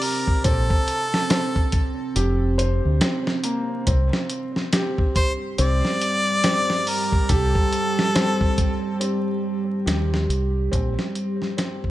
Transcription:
Already playing: C4 G4
0.02 A#4, open hi-hat
0.28 kick
0.44 A#1 C4 A4, kick, closed hi-hat
0.70 kick
0.88 closed hi-hat
1.14 snare
1.30 C4, snare, closed hi-hat
1.56 kick
1.72 kick, closed hi-hat
2.16 F1 G4, closed hi-hat
2.58 C5, closed hi-hat
2.85 D2
3.01 C4, snare, closed hi-hat
3.27 snare
3.44 A#3, closed hi-hat
3.87 C2 G3 C4 G4, kick, closed hi-hat
4.13 snare
4.30 closed hi-hat
4.56 snare
4.73 G4, snare, closed hi-hat
4.98 kick
5.16 C5, kick, closed hi-hat
5.58 C2 C4 D5, closed hi-hat
5.85 snare
6.02 closed hi-hat
6.44 C4, snare, closed hi-hat
6.70 snare
6.87 A#4, open hi-hat
7.12 kick
7.29 C2 G4 A4, kick, closed hi-hat
7.55 kick
7.73 closed hi-hat
7.99 snare
8.15 C4, snare, closed hi-hat
8.41 kick
8.58 kick, closed hi-hat
9.00 C4, closed hi-hat
9.86 D#2 G4, snare, closed hi-hat
10.14 snare
10.29 C2, closed hi-hat
10.72 A#1 C4, kick, closed hi-hat
10.99 snare
11.15 closed hi-hat
11.42 snare
11.57 C4, snare, closed hi-hat
11.84 kick

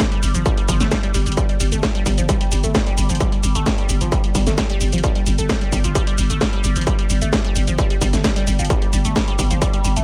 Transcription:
0.12 G3, closed hi-hat
0.23 G1 G3, open hi-hat, shaker
0.35 G1 F3, closed hi-hat, shaker
0.46 G3, kick, closed hi-hat, shaker
0.57 G3, closed hi-hat
0.68 G1 F3, kick, open hi-hat, shaker
0.80 G1 A3, snare, closed hi-hat, shaker
0.91 G3, kick, snare, closed hi-hat, shaker
1.03 G3, closed hi-hat
1.14 G1 G3, open hi-hat, shaker
1.26 G1 G3, closed hi-hat, shaker
1.32 closed hi-hat
1.37 G3, kick, closed hi-hat, shaker
1.49 G3, closed hi-hat
1.60 G1 G3, open hi-hat, shaker
1.72 G1 A3, closed hi-hat, shaker
1.83 G3, kick, snare, closed hi-hat, shaker
1.95 G3, closed hi-hat
2.06 G1 G3, kick, open hi-hat, shaker
2.18 G1 F3, closed hi-hat, shaker
2.29 G3, kick, closed hi-hat, shaker
2.41 G3, closed hi-hat
2.52 G1 G3, open hi-hat, shaker
2.64 G1 A3, closed hi-hat, shaker
2.75 G3, kick, snare, closed hi-hat, shaker
2.86 G3, closed hi-hat
2.98 G1 G3, open hi-hat, shaker
3.09 G1 F3, closed hi-hat, shaker
3.15 closed hi-hat
3.20 G3, kick, closed hi-hat, shaker
3.32 G3, closed hi-hat
3.43 G1 G3, open hi-hat, shaker
3.55 G1 A3, closed hi-hat, shaker
3.66 G3, kick, snare, closed hi-hat, shaker
3.78 G3, closed hi-hat
3.89 G1 G3, open hi-hat, shaker
4.01 G1 F3, closed hi-hat, shaker
4.12 G3, kick, closed hi-hat, shaker
4.24 G3, closed hi-hat
4.35 G1 G3, kick, open hi-hat, shaker
4.47 G1 A3, snare, closed hi-hat, shaker
4.58 G3, kick, snare, closed hi-hat, shaker
4.70 G3, closed hi-hat
4.81 G1 G3, open hi-hat, shaker
4.92 G1 F3, closed hi-hat, shaker
4.98 closed hi-hat
5.04 G3, kick, closed hi-hat, shaker
5.15 G3, closed hi-hat
5.26 G1 G3, open hi-hat, shaker
5.38 G1 A3, closed hi-hat, shaker
5.49 G3, kick, snare, closed hi-hat, shaker
5.61 G3, closed hi-hat
5.72 G1 G3, kick, open hi-hat, shaker
5.84 G1 F3, closed hi-hat, shaker
5.95 G3, kick, closed hi-hat, shaker
6.07 G3, closed hi-hat
6.18 G1 G3, open hi-hat, shaker
6.30 G1 A3, closed hi-hat, shaker
6.41 G3, kick, snare, closed hi-hat, shaker
6.53 G3, closed hi-hat
6.64 G1 G3, open hi-hat, shaker
6.76 G1 F3, closed hi-hat, shaker
6.81 closed hi-hat
6.87 G3, kick, closed hi-hat, shaker
6.99 G3, closed hi-hat
7.10 G1 G3, open hi-hat, shaker
7.22 G1 A3, closed hi-hat, shaker
7.33 G3, kick, snare, closed hi-hat, shaker
7.45 G3, closed hi-hat
7.56 G1 G3, open hi-hat, shaker
7.67 G1 F3, closed hi-hat, shaker
7.78 G3, kick, closed hi-hat, shaker
7.90 G3, closed hi-hat
8.01 G1 G3, kick, open hi-hat, shaker
8.13 G1 A3, snare, closed hi-hat, shaker
8.24 G3, kick, snare, closed hi-hat, shaker
8.36 G3, closed hi-hat
8.47 G1 G3, open hi-hat, shaker
8.59 G1 F3, closed hi-hat, shaker
8.65 closed hi-hat
8.70 G3, kick, closed hi-hat, shaker
8.82 G3, closed hi-hat
8.93 G1 G3, open hi-hat, shaker
9.05 G1 A3, closed hi-hat, shaker
9.16 G3, kick, snare, closed hi-hat, shaker
9.28 G3, closed hi-hat
9.39 G1 G3, kick, open hi-hat, shaker
9.51 G1 F3, closed hi-hat, shaker
9.62 G3, kick, closed hi-hat, shaker
9.73 G3, closed hi-hat
9.85 G1 G3, open hi-hat, shaker
9.96 G1 A3, closed hi-hat, shaker

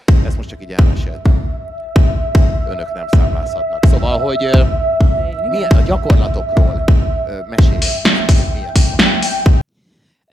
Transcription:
0.08 E5, kick
0.79 kick
1.26 kick
1.96 kick
2.35 kick
3.13 kick
3.83 kick
4.54 kick
5.01 kick
5.71 kick
6.10 kick
6.57 kick
6.88 kick
7.58 G5, kick
7.82 open hi-hat
8.05 snare
8.29 kick, open hi-hat
8.76 kick, open hi-hat
8.99 snare
9.23 open hi-hat
9.46 kick

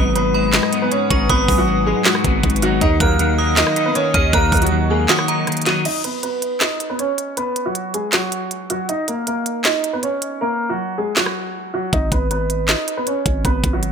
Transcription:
Already playing: G#1 G#2 F#3 B3 B4 F#5 G#5 D#6
0.15 G#2 B3 B4, closed hi-hat
0.34 G#3 B5
0.53 G#2 D#4 D#5, snare, clap, closed hi-hat
0.63 cross-stick
0.72 B3, closed hi-hat
0.82 B3 B4
0.91 G#2 C#4 C#5, closed hi-hat
1.10 G#1 D#4 C#6, kick, closed hi-hat
1.29 G#1 G#2 B3 B4 D#6, kick, closed hi-hat
1.48 G#1 F#3, kick, open hi-hat
1.58 F#3 F#4
1.68 G#2
1.86 G#3 G#4
2.05 G#2 F#3 F#4, snare, clap, closed hi-hat
2.15 cross-stick
2.24 G#1 B3, kick, closed hi-hat
2.43 G#1 G#2, kick, closed hi-hat
2.50 closed hi-hat
2.56 closed hi-hat
2.62 F#3 D#4 F#4, closed hi-hat
2.81 D#2 D#3 D#4 A#4 D#5 D#6, kick, closed hi-hat
3.00 D#2 F#3 A#3 A#4 F#6, kick, closed hi-hat
3.19 D#3 A#3 A#4, closed hi-hat
3.38 A#3 D#6
3.57 D#3 D#4 D#5, snare, clap, closed hi-hat
3.67 cross-stick
3.76 D#4, closed hi-hat
3.86 B3 B4
3.95 D#3 C#4 C#5, closed hi-hat
4.14 D#2 D#5 F6, kick, closed hi-hat
4.33 D#2 D#3 A#3 A#4 F#6, kick, closed hi-hat
4.52 D#2 F#3, kick, closed hi-hat, open hi-hat
4.57 closed hi-hat
4.62 F#3 F#4, closed hi-hat
4.67 closed hi-hat
4.71 D#3
4.90 G#3 A#3 G#4
5.09 D#3 F#3 F#4 D#6, snare, clap, closed hi-hat
5.19 cross-stick
5.28 D#4 A#5, closed hi-hat
5.47 D#3, cross-stick, closed hi-hat
5.52 closed hi-hat
5.57 closed hi-hat
5.62 closed hi-hat
5.66 F#3 F#4 D#5, snare, closed hi-hat
5.85 D#4 D#5, closed hi-hat, crash
6.04 B3 B4, closed hi-hat
6.23 B3 B4, closed hi-hat
6.42 closed hi-hat
6.61 D#4 D#5, snare, clap, closed hi-hat
6.80 closed hi-hat
6.90 B3 B4
6.99 C#4 C#5, closed hi-hat
7.18 closed hi-hat
7.37 B3 B4, closed hi-hat
7.56 closed hi-hat
7.66 F#3 F#4
7.75 closed hi-hat
7.94 G#3 G#4, closed hi-hat
8.12 F#3 F#4, snare, clap, closed hi-hat
8.32 closed hi-hat
8.51 closed hi-hat
8.70 F#3 F#4, closed hi-hat
8.89 D#4 D#5, closed hi-hat
9.08 A#3 A#4, closed hi-hat
9.27 A#3 A#4, closed hi-hat
9.46 closed hi-hat
9.64 D#4 D#5, snare, clap, closed hi-hat
9.84 closed hi-hat
9.93 B3 B4
10.03 C#4 C#5, closed hi-hat
10.22 closed hi-hat
10.41 A#3 A#4
10.69 F#3 F#4
10.98 G#3 G#4
11.16 F#3 F#4, snare, clap
11.26 cross-stick
11.74 F#3 F#4
11.93 G#1 D#4 D#5, kick, closed hi-hat
12.12 G#1 B3 B4, kick, closed hi-hat
12.31 B3 B4, closed hi-hat
12.50 closed hi-hat
12.68 D#4 D#5, snare, clap, closed hi-hat
12.88 closed hi-hat
12.97 B3 B4
13.07 C#4 C#5, closed hi-hat
13.26 G#1, kick, closed hi-hat
13.45 G#1 B3 B4, kick, closed hi-hat
13.64 G#1, kick, closed hi-hat
13.73 F#3 F#4
13.83 closed hi-hat

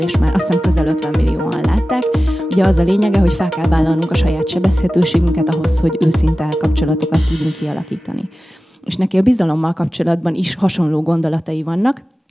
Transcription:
0.02 F4, closed hi-hat
0.14 D#4, kick, closed hi-hat
0.27 A#4, closed hi-hat
0.39 D#5
0.52 A#4, closed hi-hat
0.64 D#4, kick, closed hi-hat
0.77 D#4, closed hi-hat
0.89 D#4
1.02 A#4, closed hi-hat
1.14 B4, kick, closed hi-hat
1.27 A#4, closed hi-hat
1.39 A#4
1.52 F4, closed hi-hat
1.64 D#4, kick, closed hi-hat
1.77 A#4, closed hi-hat
1.89 D#5
2.02 A#4, closed hi-hat
2.14 D#4, kick, closed hi-hat
2.27 D#4, closed hi-hat
2.39 D#4
2.52 A#4, closed hi-hat
2.64 B4, kick, closed hi-hat
2.77 A#4, closed hi-hat
2.89 A#4
3.02 F4, closed hi-hat
3.14 D#4, kick, closed hi-hat
3.27 A#4, closed hi-hat
3.39 D#5
3.52 A#4, closed hi-hat
3.64 D#4, kick, closed hi-hat
3.77 D#4, closed hi-hat
3.89 D#4
4.02 A#4, closed hi-hat
4.14 B4, kick, closed hi-hat
4.27 A#4, closed hi-hat
4.39 A#4
4.52 F4, closed hi-hat
4.64 D#4, kick, closed hi-hat
4.77 A#4, closed hi-hat
4.89 D#5
5.02 A#4, closed hi-hat
5.14 D#4, kick, closed hi-hat
5.27 D#4, closed hi-hat
5.39 D#4
5.52 A#4, closed hi-hat
5.64 B4, kick, closed hi-hat
5.77 A#4, closed hi-hat
5.89 A#4
6.02 F4, closed hi-hat
6.14 D#4, kick, closed hi-hat
6.27 A#4, closed hi-hat
6.39 D#5
6.52 A#4, closed hi-hat
6.64 D#4, kick, closed hi-hat
6.77 D#4, closed hi-hat
6.89 D#4
7.02 A#4, closed hi-hat
7.14 D#4, kick, crash

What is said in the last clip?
és már azt hiszem közel 50 millióan látták. Ugye az a lényege, hogy fel kell vállalnunk a saját sebezhetőségünket ahhoz, hogy őszinte kapcsolatokat tudjunk kialakítani. És neki a bizalommal kapcsolatban is hasonló gondolatai vannak